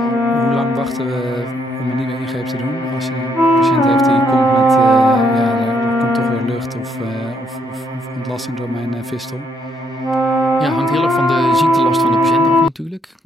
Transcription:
Already playing: C3
0.10 A#3
3.35 E4
3.80 C#4
4.26 C4
5.16 A#3
5.64 A#3
9.01 C3
9.99 C4
10.71 E4
10.94 F4
11.41 E4
11.90 E4

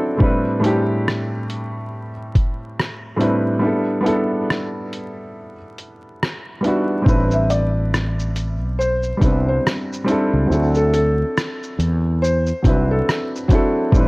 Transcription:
Already playing: F#3 C4 D4 E4 A4
0.17 A2 G3 C4 D4, kick
0.22 E4 B4
0.60 A2 G3 C4 D4
0.64 E4 G4, closed hi-hat
1.08 cross-stick
1.50 closed hi-hat
2.35 kick, closed hi-hat
2.79 cross-stick
3.16 A2 G3 C4 D4
3.21 E4 B4, closed hi-hat
3.59 G3 B3 D4
3.65 E4 A4
4.01 G3 B3 D4
4.06 E4 A4, closed hi-hat
4.50 cross-stick
4.93 closed hi-hat
5.78 closed hi-hat
6.23 cross-stick
6.61 G3 B3 D4, closed hi-hat
6.65 E4 F#4
7.02 G3 C4 D4
7.06 A1 E4 B4, kick, shaker
7.31 E5, shaker
7.50 D5, closed hi-hat, shaker
7.94 cross-stick, shaker
8.19 shaker
8.36 closed hi-hat, shaker
8.61 B1
8.79 C5, shaker
9.03 shaker
9.17 G3 B3 D4
9.21 C2 C4 E4 B4, kick, closed hi-hat, shaker
9.48 C5
9.66 cross-stick, shaker
9.93 shaker
10.04 G3 C4 D4, closed hi-hat, shaker
10.10 E4 A4
10.33 C#2
10.47 D2 F#3 C4 D4
10.52 E4 A4, shaker
10.75 A4, shaker
10.93 A4, closed hi-hat, shaker
11.37 cross-stick, shaker
11.63 shaker
11.79 E2, closed hi-hat, shaker
12.22 C5, shaker
12.46 shaker
12.63 C2 F#3 C4 D4, kick, closed hi-hat, shaker
12.68 E4 B4
12.91 A4
13.09 cross-stick, shaker
13.35 shaker
13.48 F#3 C4 D4, kick, closed hi-hat, shaker
13.53 E4 A4
13.92 A1 G3 C4 D4, kick, shaker
13.97 E4 B4

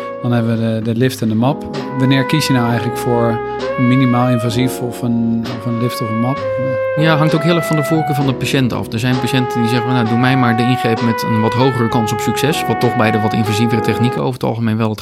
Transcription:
Already playing: A1 G3 B3 C#4 E4 A4 B4 C#5
0.36 C#5
0.52 D#2
0.80 G#1, brush sweep
1.39 G#3 B3
1.44 D#4 F#4
1.51 G#4
1.73 brush sweep, snare, hi-hat pedal
1.80 B4
2.37 F#1
2.66 B1 B3 C#4 D#4, brush sweep
2.70 F#4 G#4
3.59 C#5, brush sweep, snare, hi-hat pedal
4.21 D#5
4.46 F#3 C#4
4.51 D#2 D#4, brush sweep
4.56 F4 A#4
5.43 G1 C#5, brush sweep, snare, hi-hat pedal
6.35 G#1, brush sweep, snare
6.41 C5
6.97 D#3 G#3 C4 F#4 A4
7.28 brush sweep, snare, hi-hat pedal
7.35 E5
7.59 A1
7.88 C2
7.95 F#5
8.19 C#2 F#3 B3 D#4 E4, brush sweep, snare
8.23 F#4
9.11 G4 G#4, brush sweep, snare, hi-hat pedal
9.74 muted upright bass stroke, snare
10.03 G#1 F#4, brush sweep, snare
10.96 B4, brush sweep, snare, hi-hat pedal
11.58 A4, muted upright bass stroke, snare
11.89 C#2 G#4, brush sweep
12.49 F#3 B3 D#4 E4 F#4
12.53 G#4
12.80 A1, brush sweep, snare, hi-hat pedal
13.42 G#4, snare
13.71 A#1 G#3 B3 D4, brush sweep
13.76 F4 A#4

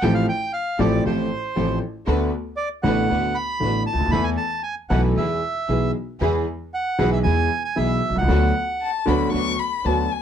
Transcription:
0.01 A1 A2 F3 A3 C4 F4 G4 A4 G5
0.14 F5
0.29 G5
0.53 F5
0.79 A1 A2 F3 A3 C4 F4 G4 A4 D5
1.05 A1 A2 F3 A3 C4 F4 G4 A4 C5
1.56 A1 A2 F3 A3 C4 F4 G4 A4
2.07 D2 D3 A3 B3 D4 F#4 B4
2.57 D5
2.83 A1 A2 D3 A3 B3 D4 F#4 B4 F#5
3.09 D2 D3 A3 B3 D4 F#4 B4
3.35 B5
3.60 A1 A2 D3 A3 B3 D4 F#4 B4
3.87 A5
3.93 C#2
3.99 D2
4.06 D#2
4.11 E2 E3 A3 B3 E4 A4 B4 B5
4.24 G#5
4.37 A5
4.63 G#5
4.89 B1 B2 E3 A3 B3 E4 A4 B4 F#5
5.16 E2 E3 G#3 B3 E4 G#4 B4 E5
5.68 B1 B2 E3 G#3 B3 E4 G#4 B4
6.20 E2 E3 G#3 B3 E4 G#4 B4
6.74 F#5
6.99 B1 B2 E3 G#3 B3 E4 G#4 B4
7.13 E5
7.23 E2 E3 G#3 B3 E4 G#4 B4 G#5
7.65 G#5
7.76 B1 B2 E3 G#3 B3 E4 G#4 B4 E5
8.09 B1
8.15 C2 F#5
8.21 C#2
8.28 D2 D3 F#3 B3 D4 F#4 B4
8.82 A5
9.06 D2 D3 F#3 B3 D4 F#4 B4 B5
9.31 D2 D3 F#3 B3 D4 F#4 B4 C#6
9.59 B5
9.84 D2 D3 F#3 B3 D4 F#4 B4 A5
10.12 G#5

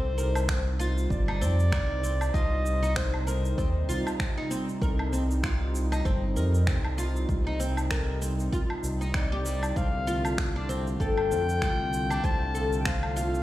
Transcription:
Already playing: C2 C3 G3 D#4 C5
0.18 A#4, shaker
0.35 low woodblock, shaker
0.48 C4, finger snap, kick, shaker
0.79 F4, shaker
0.98 shaker
1.10 G1 D5, kick, shaker
1.28 D#4, low woodblock
1.41 F2 C4, shaker
1.60 shaker
1.72 C2 A#4, finger snap, kick, shaker
2.03 C4, shaker
2.21 low woodblock, shaker
2.34 C2 F4 D#5, kick, shaker
2.66 shaker
2.83 D#4, shaker
2.96 C4 C5, finger snap, kick, shaker
3.14 low woodblock
3.27 A#4, shaker
3.45 shaker
3.58 D#2 C4, kick, shaker
3.89 C2 F4, shaker
4.07 low woodblock, shaker
4.20 finger snap, kick, shaker
4.37 D#4
4.51 C4, shaker
4.69 shaker
4.82 C2 C4 A#4, kick, shaker
4.99 low woodblock
5.13 C4, shaker
5.31 shaker
5.43 F4, finger snap, kick, shaker
5.75 shaker
5.92 D#4, low woodblock, shaker
6.05 G1 C4, kick, shaker
6.36 F2 A#4, shaker
6.54 shaker
6.67 C2 C4, finger snap, kick, shaker
6.85 low woodblock
6.98 F4, shaker
7.16 shaker
7.29 C2, kick, shaker
7.47 D#4
7.60 C4, shaker
7.77 low woodblock, shaker
7.91 A#4, finger snap, kick, shaker
8.22 C4, shaker
8.40 shaker
8.53 F4, kick, shaker
8.70 low woodblock
8.83 C2, shaker
9.01 D#4, shaker
9.14 D#4 D5, finger snap, kick, shaker
9.32 G4
9.45 G3, shaker
9.63 low woodblock, shaker
9.76 C2 D3 A3 C4 F4 F5, kick, shaker
10.07 F4, shaker
10.25 low woodblock, shaker
10.38 finger snap, kick, shaker
10.56 D4
10.69 C4, shaker
10.87 shaker
11.00 G1 A4 G5, kick, shaker
11.18 low woodblock
11.31 F2 C4, shaker
11.49 shaker
11.62 C2 F4, finger snap, kick, shaker
11.93 shaker
12.10 D4, low woodblock, shaker
12.24 C2 C4 A5, kick, shaker
12.55 A4, shaker
12.73 shaker
12.80 G5
12.85 C4 F5, finger snap, kick, shaker
13.03 low woodblock
13.16 F4, shaker
13.35 shaker

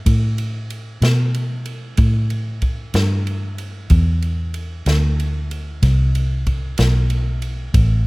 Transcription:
0.06 A2, kick, ride
0.38 ride
0.70 ride
1.02 B2, snare, ride
1.34 ride
1.66 ride
1.97 A2, kick, ride
2.30 ride
2.62 kick, ride
2.94 G2, snare, ride
3.27 ride
3.58 ride
3.90 E2, kick, ride
4.22 ride
4.54 ride
4.86 D2, snare, ride
5.20 ride
5.51 ride
5.82 C2, kick, snare, ride
6.15 ride
6.47 kick, ride
6.78 B1, snare, ride
7.10 ride
7.42 ride
7.74 A1, kick, ride

